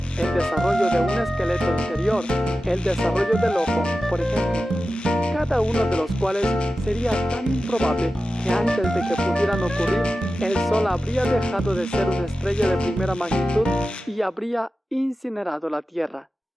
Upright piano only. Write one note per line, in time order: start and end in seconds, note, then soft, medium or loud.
0.22 0.46 C4 medium
0.22 0.47 F4 medium
0.22 0.47 A4 medium
0.91 1.16 C4 medium
0.91 1.16 F4 medium
0.91 1.16 G4 medium
1.60 1.84 C4 medium
1.60 1.85 F4 medium
1.60 1.85 A4 medium
2.29 2.53 C4 medium
2.29 2.53 F4 medium
2.29 2.54 A4 loud
2.98 3.22 D4 medium
2.98 3.23 F4 medium
2.98 3.23 A#4 medium
3.67 3.91 D4 medium
3.67 3.91 F4 medium
3.67 3.92 A#4 medium
4.36 4.60 D4 medium
4.36 4.60 F4 medium
4.36 4.61 A#4 medium
5.05 5.29 D4 medium
5.05 5.29 F4 medium
5.05 5.30 A#4 loud
5.74 5.98 C4 medium
5.74 5.98 F4 medium
5.74 5.99 A4 medium
6.42 6.67 C4 medium
6.42 6.67 F4 medium
6.42 6.67 A4 loud
7.11 7.36 C4 medium
7.11 7.36 F4 medium
7.11 7.36 A4 medium
7.80 8.04 C4 medium
7.80 8.04 F4 medium
7.80 8.05 A4 medium
8.49 8.73 D4 medium
8.49 8.73 F4 medium
8.49 8.74 A#4 medium
9.18 9.42 D4 medium
9.18 9.42 F4 medium
9.18 9.42 A#4 medium
9.86 10.11 D4 medium
9.86 10.11 F4 medium
9.86 10.11 A4 medium
10.55 10.79 D4 medium
10.55 10.80 F4 medium
10.55 10.80 A#4 loud
11.24 11.49 C4 medium
11.24 11.49 F4 medium
11.24 11.49 A4 medium
11.93 12.17 C4 medium
11.93 12.17 F4 medium
11.93 12.18 A4 medium
12.62 12.86 C4 medium
12.62 12.86 F4 medium
12.62 12.87 A4 medium
13.31 13.55 C4 medium
13.31 13.55 F4 medium
13.31 13.56 G4 loud
13.65 13.81 D4 medium
13.65 13.81 F4 medium
13.65 13.81 A#4 medium